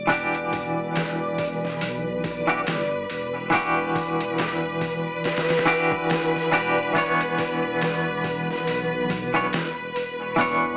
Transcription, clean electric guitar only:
0.07 2.42 E3 medium
0.07 2.43 D4 medium
0.07 2.43 F#4 medium
0.12 2.44 G4 medium
2.47 2.58 E3 medium
2.47 2.59 D4 medium
2.47 2.59 F#4 medium
2.47 2.59 G4 medium
3.50 5.61 E3 medium
3.50 5.62 D4 medium
3.50 5.63 F#4 medium
3.55 5.64 G4 medium
5.66 6.48 E3 medium
5.66 6.48 D4 medium
5.66 6.48 F#4 medium
5.66 6.49 G4 medium
6.51 6.91 E3 medium
6.51 6.91 D4 medium
6.51 6.91 F#4 medium
6.51 6.92 G4 medium
6.93 9.28 E3 medium
6.93 9.28 B3 medium
6.93 9.29 D4 medium
6.98 9.30 C#5 medium
9.34 9.44 E3 medium
9.34 9.45 B3 medium
9.34 9.45 D4 medium
9.34 9.46 C#5 medium
10.36 10.77 E3 medium
10.36 10.77 B3 medium
10.36 10.77 D4 medium
10.41 10.77 C#5 medium

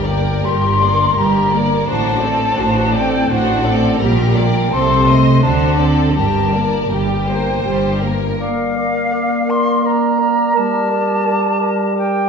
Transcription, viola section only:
0.05 0.44 A#3 soft
0.43 0.80 G3 soft
0.81 1.17 A#3 soft
1.17 1.50 G3 soft
1.53 1.88 A#3 soft
1.88 2.21 D4 soft
2.23 2.59 C4 soft
2.59 2.95 D4 soft
2.94 3.30 C4 soft
3.30 3.63 D4 soft
3.66 4.01 C4 soft
4.00 4.34 G3 soft
4.36 4.73 A#3 soft
4.73 5.06 C4 soft
5.08 5.43 A3 soft
5.43 5.77 D4 soft
5.78 6.16 C4 soft
6.16 6.51 G3 soft
6.54 6.91 A#3 soft
6.90 7.27 G3 soft
7.27 7.65 A#3 soft
7.64 8.00 G3 soft
8.03 8.40 A#3 soft

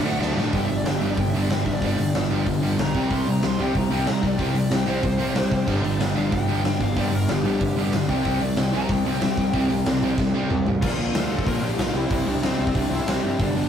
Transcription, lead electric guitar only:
0.00 0.18 F#5 medium
0.55 0.65 G5 medium
0.65 0.77 E5 medium
0.77 0.86 D5 medium
0.87 0.97 G5 medium
0.99 1.09 E5 medium
1.09 1.18 D5 medium
1.20 1.30 G5 medium
1.30 1.41 E5 medium
1.41 1.50 D5 medium
1.52 1.61 G5 medium
1.62 1.72 E5 medium
1.73 1.83 D5 medium
1.85 2.15 D5 medium
2.81 3.11 A#5 loud
3.14 3.28 C6 medium
3.30 3.44 A#5 medium
3.46 3.60 C6 medium
3.62 3.76 G5 medium
3.78 3.92 A#5 medium
3.93 4.08 G5 medium
4.10 4.24 A#5 loud
4.27 4.41 D5 medium
4.43 4.57 G5 medium
4.58 4.73 D5 medium
4.73 4.88 G5 medium
4.89 5.04 C5 loud
5.05 5.67 C5 loud
6.18 6.33 F5 loud
6.34 6.80 G5 loud
6.83 6.97 F5 medium
6.99 7.14 D5 medium
7.15 7.30 A#4 medium
7.31 7.93 G4 loud
8.10 8.41 G5 loud
8.42 8.58 D5 loud
8.59 8.74 G5 loud
8.76 8.90 A#5 medium
8.92 9.85 G5 loud
10.82 11.32 F4 loud
11.31 11.48 A4 medium
11.48 11.63 A#4 medium
11.64 11.81 G4 medium
11.81 11.96 F4 loud
11.96 12.12 E4 medium
12.13 12.29 E4 medium
12.28 12.44 D4 medium
12.45 12.60 C4 loud
12.61 12.77 C4 medium
12.78 12.94 D4 medium
12.94 13.09 E4 medium
13.10 13.31 G4 loud
13.43 13.69 D4 loud

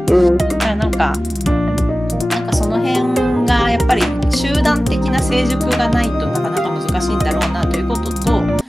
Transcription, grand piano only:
0.00 0.15 G4 loud
0.19 0.49 F4 medium
0.51 0.60 D#4 medium
0.83 1.43 F4 medium
1.46 1.86 D4 loud
1.89 2.19 D#4 medium
2.21 2.30 F4 medium
2.31 2.49 F4 medium
2.52 2.70 D#4 medium
2.74 2.92 F4 medium
2.95 3.13 G4 medium
3.16 3.56 G#4 loud
3.59 3.89 G4 medium
3.91 4.00 F4 medium
4.01 4.31 D4 medium
4.33 4.63 C4 medium
4.65 4.83 A#3 medium
4.86 5.26 C4 medium
5.29 5.59 D4 medium
5.60 5.70 D#4 medium
5.72 5.90 D#4 medium
5.93 6.11 D4 medium
6.14 6.32 D#4 medium
6.35 6.53 F4 medium
6.56 6.96 G4 loud
7.00 7.30 F4 medium
7.32 7.40 D#4 medium
7.64 8.24 F4 medium
8.27 8.61 D4 loud

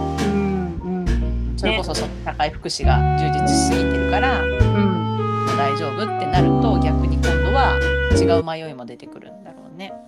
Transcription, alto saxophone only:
0.00 0.78 G4 medium
2.84 3.74 F#4 medium
3.73 4.63 B4 medium
4.61 5.20 A4 medium
5.19 6.09 G#4 medium
6.08 6.36 F#4 medium
6.37 7.03 G4 medium
7.24 8.13 B4 medium
8.12 8.42 A#4 medium

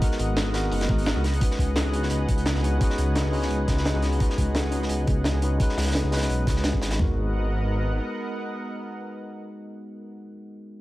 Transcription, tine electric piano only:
0.00 0.53 G#3 medium
0.00 0.54 B3 medium
0.00 0.02 D#4 medium
0.00 0.52 D#4 medium
0.00 0.03 F#4 medium
0.00 0.53 F#4 medium
0.00 0.04 A#4 medium
0.04 0.53 A#4 medium
0.53 0.87 G#3 medium
0.53 0.87 B3 medium
0.53 0.87 D#4 medium
0.53 0.88 F#4 medium
0.53 0.88 A#4 loud
0.88 1.13 G#3 medium
0.88 1.13 B3 medium
0.88 1.14 D#4 medium
0.88 1.14 F#4 medium
0.88 1.14 A#4 medium
1.15 1.22 G#3 medium
1.15 1.23 B3 medium
1.15 1.23 D#4 medium
1.15 1.23 F#4 medium
1.15 1.24 A#4 medium
1.39 1.90 G#3 medium
1.39 1.91 C#4 medium
1.39 1.92 D#4 medium
1.39 1.92 F#4 medium
1.44 1.93 B4 medium
1.91 2.60 G#3 medium
1.91 2.61 C#4 medium
1.91 2.61 D#4 medium
1.91 2.62 F#4 medium
1.96 2.63 B4 medium
2.62 2.72 G#3 medium
2.62 2.73 C#4 medium
2.62 2.73 D#4 medium
2.62 2.73 F#4 medium
2.62 2.74 B4 medium
2.78 3.30 G#3 medium
2.78 3.31 C#4 medium
2.78 3.31 D#4 medium
2.78 3.32 F#4 medium
2.83 3.32 B4 medium
3.32 3.66 G#3 medium
3.32 3.66 C#4 medium
3.32 3.66 D#4 medium
3.32 3.67 F#4 medium
3.32 3.67 B4 medium
3.67 3.92 G#3 medium
3.67 3.92 C#4 medium
3.67 3.93 D#4 medium
3.67 3.93 F#4 medium
3.67 3.93 B4 medium
3.94 4.03 G#3 medium
3.94 4.03 C#4 medium
3.94 4.03 D#4 medium
3.94 4.04 F#4 medium
3.94 4.04 B4 medium
4.18 4.69 G#3 medium
4.18 4.70 C#4 medium
4.18 4.71 D#4 medium
4.18 4.71 F#4 medium
4.23 4.72 B4 medium
4.70 5.39 G#3 medium
4.70 5.40 C#4 medium
4.70 5.41 D#4 medium
4.70 5.41 F#4 medium
4.75 5.42 B4 medium
5.41 5.52 G#3 medium
5.41 5.52 C#4 medium
5.41 5.52 D#4 medium
5.41 5.52 F#4 medium
5.41 5.53 B4 medium
5.58 6.09 G#3 medium
5.58 6.10 C#4 medium
5.58 6.10 D#4 medium
5.58 6.11 F#4 medium
5.62 6.12 B4 medium
6.11 6.43 G#3 medium
6.11 6.45 C#4 medium
6.11 6.46 D#4 medium
6.11 6.46 F#4 medium
6.11 6.46 B4 medium
6.45 6.95 G#3 medium
6.45 6.97 C#4 medium
6.45 6.97 D#4 medium
6.45 6.98 F#4 medium
6.50 6.99 B4 medium
6.96 10.15 G#3 medium
6.96 10.17 B3 medium
6.96 10.19 D#4 medium
7.01 10.21 F#4 medium
7.01 10.23 A#4 medium

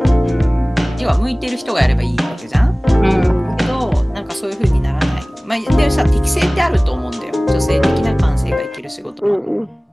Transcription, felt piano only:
0.01 2.82 C4 medium
0.01 2.83 D4 medium
0.08 2.85 F4 medium
0.08 2.87 A4 medium
2.84 5.64 C4 medium
2.84 5.66 E4 medium
2.91 5.68 G4 medium
2.91 5.69 A4 medium
5.67 7.76 C4 medium
5.67 7.08 D#4 medium
5.74 7.10 F4 medium
5.74 7.12 G#4 medium
7.33 7.46 D#4 medium
7.33 7.46 G#4 medium
7.47 7.67 G4 medium
7.47 7.67 C5 medium
7.68 8.02 G#4 medium
7.68 8.01 C#5 medium
7.80 8.52 C4 medium
7.80 8.52 E4 medium
7.80 8.53 G4 medium
7.86 8.54 A4 medium
8.52 8.78 C5 medium

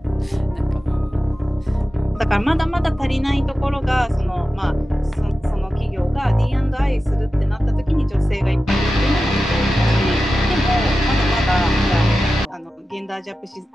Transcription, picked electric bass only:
0.04 0.23 C1 medium
0.32 0.50 C1 medium
0.58 0.77 C1 medium
0.86 1.04 C1 medium
1.13 1.31 C1 medium
1.40 1.58 C1 medium
1.66 1.85 C1 medium
1.94 2.12 C1 medium
2.21 2.39 C1 medium
2.48 2.66 C1 medium
2.74 2.93 C1 medium
3.02 3.20 C1 medium
3.28 3.47 C1 medium
3.55 3.74 C1 medium
3.82 4.01 C1 medium
4.09 4.28 C1 medium
4.36 4.55 D1 medium
4.63 4.81 D1 medium
4.90 5.09 D1 medium
5.17 5.35 D1 medium
5.44 5.62 D1 medium
5.70 5.89 D1 medium
5.97 6.16 D1 medium
6.25 6.44 A1 medium
6.52 6.71 G1 medium
6.79 6.98 G1 medium
7.06 7.25 G1 medium
7.33 7.52 G1 medium
7.60 7.79 G1 medium
7.87 8.06 G1 medium
8.14 8.33 G1 medium
8.41 8.60 B1 medium
8.68 8.90 C1 medium
8.95 9.17 G1 medium
9.22 9.43 C1 medium
9.49 9.71 C1 medium
9.76 9.98 A1 medium
10.03 10.25 C1 medium
10.30 10.52 C1 medium
10.57 10.79 C1 medium
10.84 11.06 C1 medium
11.11 11.33 G1 medium
11.38 11.60 C1 medium
11.65 11.87 C1 medium
11.92 12.14 A1 medium
12.19 12.41 C1 medium

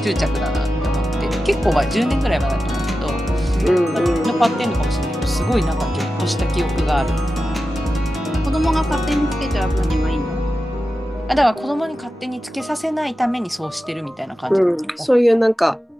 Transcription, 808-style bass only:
0.00 0.13 G#2 loud
0.16 0.53 G#1 loud
0.55 0.83 G#1 loud
0.85 1.59 G#1 loud
1.63 1.90 G#1 loud
2.11 2.32 G#1 loud
2.30 2.40 B1 loud
2.40 3.24 G#1 loud
3.28 3.46 G#1 loud
3.47 3.67 G#1 loud
4.06 4.15 G#1 loud
4.74 4.95 G#1 loud
4.94 5.02 B1 loud
5.22 5.43 G#1 loud
5.42 5.52 B2 loud
5.52 5.93 G#1 loud
5.91 6.37 G#2 loud
6.39 6.77 G#1 loud
6.78 7.07 G#1 loud
7.08 7.83 G#1 loud
7.86 8.14 G#1 loud
8.34 8.55 G#1 loud
8.54 8.63 B1 loud
8.64 9.47 G#1 loud
9.51 9.70 G#1 loud
9.71 9.89 G#1 loud
9.90 11.42 G#1 loud

